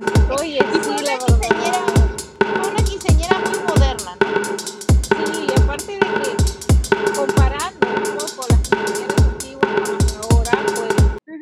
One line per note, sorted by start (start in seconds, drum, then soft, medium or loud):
0.07 cross-stick medium
0.07 closed hi-hat soft
0.15 kick loud
0.15 closed hi-hat medium
0.38 open hi-hat loud
0.60 cross-stick loud
0.75 cross-stick medium
0.83 open hi-hat loud
0.98 closed hi-hat medium
1.06 closed hi-hat medium
1.20 closed hi-hat soft
1.28 kick loud
1.28 open hi-hat loud
1.43 closed hi-hat medium
1.51 cross-stick loud
1.65 closed hi-hat medium
1.73 open hi-hat loud
1.88 cross-stick medium
1.88 closed hi-hat soft
1.96 kick loud
1.96 closed hi-hat medium
2.18 open hi-hat loud
2.41 cross-stick loud
2.56 cross-stick medium
2.64 open hi-hat medium
2.78 kick medium
2.78 closed hi-hat medium
2.86 closed hi-hat medium
3.01 closed hi-hat soft
3.09 kick loud
3.09 open hi-hat loud
3.23 closed hi-hat medium
3.31 cross-stick loud
3.46 cross-stick medium
3.46 closed hi-hat medium
3.54 open hi-hat loud
3.68 cross-stick medium
3.68 closed hi-hat soft
3.76 kick loud
3.76 closed hi-hat medium
3.99 open hi-hat loud
4.21 cross-stick loud
4.36 cross-stick medium
4.44 open hi-hat medium
4.59 closed hi-hat medium
4.67 closed hi-hat medium
4.81 closed hi-hat soft
4.89 kick loud
4.89 open hi-hat loud
5.04 closed hi-hat medium
5.11 cross-stick loud
5.26 closed hi-hat medium
5.34 open hi-hat medium
5.49 cross-stick medium
5.49 closed hi-hat soft
5.57 kick loud
5.57 closed hi-hat medium
5.79 open hi-hat loud
6.02 cross-stick loud
6.16 cross-stick medium
6.24 open hi-hat medium
6.39 kick medium
6.39 closed hi-hat medium
6.47 closed hi-hat medium
6.61 closed hi-hat soft
6.69 kick loud
6.69 open hi-hat loud
6.84 closed hi-hat medium
6.92 cross-stick loud
7.07 cross-stick medium
7.07 closed hi-hat medium
7.14 open hi-hat medium
7.29 cross-stick medium
7.29 closed hi-hat soft
7.37 kick loud
7.37 closed hi-hat medium
7.60 open hi-hat loud
7.82 cross-stick loud
7.97 cross-stick medium
8.05 open hi-hat medium
8.20 closed hi-hat medium
8.27 closed hi-hat medium
8.42 closed hi-hat soft
8.50 kick loud
8.50 open hi-hat loud
8.64 closed hi-hat medium
8.72 cross-stick loud
8.87 closed hi-hat medium
8.95 open hi-hat loud
9.10 cross-stick medium
9.10 closed hi-hat soft
9.18 kick loud
9.18 closed hi-hat medium
9.40 open hi-hat loud
9.63 cross-stick loud
9.77 cross-stick medium
9.85 open hi-hat medium
10.00 kick medium
10.00 closed hi-hat medium
10.08 closed hi-hat medium
10.23 closed hi-hat soft
10.30 kick loud
10.30 open hi-hat loud
10.45 closed hi-hat medium
10.53 cross-stick loud
10.68 cross-stick medium
10.68 closed hi-hat medium
10.76 open hi-hat loud
10.90 cross-stick medium
10.90 closed hi-hat soft
10.98 kick loud
10.98 closed hi-hat medium